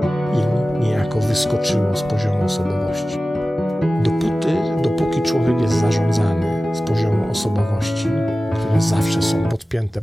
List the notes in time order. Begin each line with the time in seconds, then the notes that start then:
0.02 D3 F#3 B3 D4 F#4
0.26 B3
0.50 F#3
0.75 D4
0.99 F#4
1.22 D4
1.45 B3
1.69 F#3
1.93 D3 F#4
2.17 B3
2.41 F#3
2.65 D4
2.88 F#4
3.12 D4
3.35 B3
3.58 F#3
3.81 E3 G#4
4.06 E4
4.29 B3
4.54 G#4
4.77 G#4
5.00 G#4
5.24 E4
5.47 B3
5.71 E3 G#4
5.94 E4
6.16 B3
6.41 G#4
6.64 G#4
6.88 G#4
7.12 F#3
7.35 G#3
7.58 A2
7.81 C#4
8.04 E4
8.28 A4
8.51 A2
8.74 E3
8.98 C#4
9.22 A4
9.45 A2